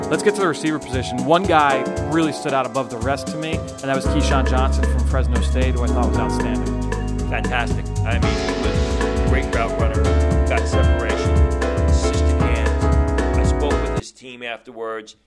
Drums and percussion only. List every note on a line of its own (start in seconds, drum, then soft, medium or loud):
0.03 shaker medium
0.14 low bongo soft
0.14 shaker medium
0.29 shaker medium
0.40 high bongo medium
0.40 shaker medium
0.56 shaker soft
0.66 shaker medium
0.82 shaker medium
0.93 low conga medium
0.93 shaker medium
1.18 low bongo medium
1.18 shaker medium
1.34 shaker soft
1.44 high bongo medium
1.44 low conga medium
1.44 shaker medium
1.59 shaker medium
1.70 shaker medium
1.85 low bongo medium
1.85 shaker medium
1.97 low conga medium
1.97 shaker medium
2.12 shaker medium
2.23 low bongo soft
2.23 shaker medium
2.37 shaker medium
2.49 high bongo medium
2.49 shaker medium
2.64 shaker soft
2.75 shaker medium
2.90 shaker medium
3.01 low conga medium
3.01 shaker medium
3.27 low bongo medium
3.27 shaker medium
3.42 shaker soft
3.53 high bongo medium
3.53 low conga medium
3.53 shaker medium
3.68 shaker medium
3.78 shaker medium
3.94 low bongo medium
3.94 shaker medium
4.05 low conga medium
4.05 shaker medium
4.20 shaker medium
4.31 cross-stick medium
4.31 low bongo soft
4.31 shaker medium
4.46 cross-stick loud
4.46 shaker medium
4.57 high bongo medium
4.57 shaker medium
4.73 shaker soft
4.83 cross-stick loud
4.83 shaker medium
4.99 shaker medium
5.10 low conga medium
5.10 shaker medium
5.35 cross-stick medium
5.35 low bongo medium
5.35 shaker medium
5.51 shaker soft
5.62 high bongo medium
5.62 low conga medium
5.62 shaker medium
5.77 shaker medium
5.87 shaker medium
6.03 low bongo medium
6.03 shaker medium
6.14 low conga medium
6.14 shaker medium
6.29 shaker medium
6.40 cross-stick medium
6.40 low bongo soft
6.40 shaker medium
6.55 shaker medium
6.66 high bongo medium
6.66 shaker medium
6.82 shaker medium
6.92 cross-stick medium
6.92 shaker medium
7.08 shaker medium
7.19 low conga medium
7.19 shaker medium
7.44 cross-stick medium
7.44 low bongo medium
7.44 shaker medium
7.60 shaker soft
7.70 high tom medium
7.70 high bongo medium
7.70 low conga medium
7.70 shaker medium
7.86 shaker medium
7.96 mid tom medium
7.96 shaker medium
8.11 floor tom medium
8.11 low bongo medium
8.11 shaker medium
8.22 kick loud
8.22 crash loud
8.22 shaker medium
8.38 shaker medium
8.48 cross-stick loud
8.48 open hi-hat medium
8.48 shaker medium
8.63 shaker medium
8.75 kick loud
8.75 shaker medium
8.90 shaker medium
9.01 cross-stick loud
9.01 open hi-hat medium
9.01 shaker medium
9.16 shaker medium
9.27 kick loud
9.27 shaker medium
9.42 shaker medium
9.53 cross-stick medium
9.53 open hi-hat medium
9.53 shaker loud
9.68 shaker soft
9.79 kick loud
9.79 shaker medium
9.94 shaker medium
10.04 open hi-hat medium
10.04 shaker loud
10.20 shaker medium
10.31 kick loud
10.31 shaker medium
10.47 shaker medium
10.57 cross-stick loud
10.57 open hi-hat soft
10.57 shaker medium
10.72 shaker medium
10.83 kick medium
10.83 shaker medium
10.99 shaker medium
11.10 cross-stick loud
11.10 open hi-hat medium
11.10 shaker medium
11.25 shaker medium
11.36 kick loud
11.36 shaker medium
11.51 shaker medium
11.62 cross-stick loud
11.62 open hi-hat medium
11.62 shaker medium
11.77 shaker soft
11.88 kick medium
11.88 shaker medium
12.03 shaker medium
12.13 open hi-hat medium
12.13 shaker loud
12.29 shaker medium
12.40 kick loud
12.40 shaker medium
12.55 shaker medium
12.66 cross-stick loud
12.66 open hi-hat soft
12.66 shaker medium
12.81 shaker medium
12.92 kick loud
12.92 shaker medium
13.08 shaker medium
13.18 cross-stick loud
13.18 open hi-hat medium
13.18 shaker medium
13.34 shaker medium
13.44 kick loud
13.44 shaker medium
13.60 shaker medium
13.71 cross-stick medium
13.71 open hi-hat medium
13.71 shaker medium
13.86 shaker soft
13.97 kick medium
13.97 shaker medium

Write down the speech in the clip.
Let's get to the receiver position. One guy really stood out above the rest to me, and that was KeeSean Johnson from Fresno State, who I thought was outstanding. Fantastic. I mean, he was great route runner, got separation, consistent hands. I spoke with his team afterwards.